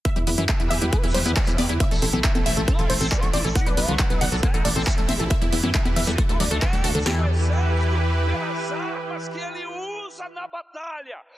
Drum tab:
HH |xxoxxxoxxxoxxxox|xxoxxxoxxxoxxxox|xxoxxxoxxxoxxxox|xxoxxxoxxxoxxxo-|
CP |----x-------x---|----x-------x---|----x-------x---|----x-------x---|
SD |----------------|----------------|----------------|----------------|
CG |--------------o-|---o-o----------|--------------o-|---o-o----------|
BD |o---o---o---o---|o---o---o---o---|o---o---o---o---|o---o---o---o---|

HH |----------------|----------------|
CP |----------------|----------------|
SD |o---------------|----------------|
CG |----------------|----------------|
BD |----------------|----------------|